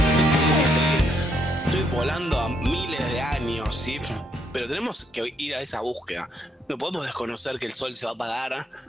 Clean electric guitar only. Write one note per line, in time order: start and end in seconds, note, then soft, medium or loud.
0.99 1.64 F3 medium
1.32 2.65 C4 medium
1.65 3.65 F3 medium
1.98 3.31 F4 medium
2.31 2.97 A4 medium
2.65 3.98 C4 medium
2.98 4.65 A4 medium
3.32 4.66 F4 medium
3.65 4.32 F3 medium
3.99 5.32 C4 medium
4.33 5.99 F3 medium
4.67 5.98 F4 medium
5.00 5.65 A4 medium
5.33 6.33 C4 medium
5.66 6.32 A4 medium
6.00 6.32 F4 medium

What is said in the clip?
especie tiene que seguir estoy volando a miles de años, ¿sí? Pero tenemos que ir a esa búsqueda. No podemos desconocer que el sol se va a apagar